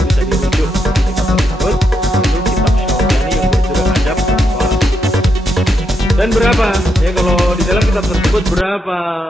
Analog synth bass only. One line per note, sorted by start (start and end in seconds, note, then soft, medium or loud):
0.32 0.38 G1 medium
0.42 0.49 G1 medium
0.74 0.81 F#1 medium
0.85 0.91 F#1 medium
1.17 1.24 A1 loud
1.28 1.34 A1 medium
1.60 1.66 F#1 loud
1.71 1.77 F#1 medium
2.03 2.09 G1 medium
2.14 2.20 G2 medium
2.46 2.52 G1 loud
2.56 2.63 G1 medium
2.89 2.95 G1 medium
2.99 3.06 G1 medium
3.32 3.38 D1 loud
3.42 3.49 D1 medium
3.74 3.81 A1 medium
3.85 3.91 A1 medium
4.17 4.24 G1 loud
4.28 4.34 G1 medium
4.60 4.66 A1 medium
4.71 4.77 A1 medium
5.03 5.09 G2 loud
5.14 5.20 G2 medium
5.46 5.52 F#1 medium
5.57 5.63 F#2 medium
5.89 5.95 F#1 loud
5.99 6.06 F#1 medium
6.32 6.38 F#1 loud
6.42 6.49 F#1 medium
6.74 6.81 C#2 medium
6.85 6.91 C#2 medium
7.17 7.24 G1 loud
7.28 7.34 G1 medium
7.60 7.66 F#1 loud
7.71 7.77 F#1 medium
8.03 8.09 A1 loud
8.14 8.20 A1 medium
8.46 8.52 F#1 loud
8.56 8.61 F#1 medium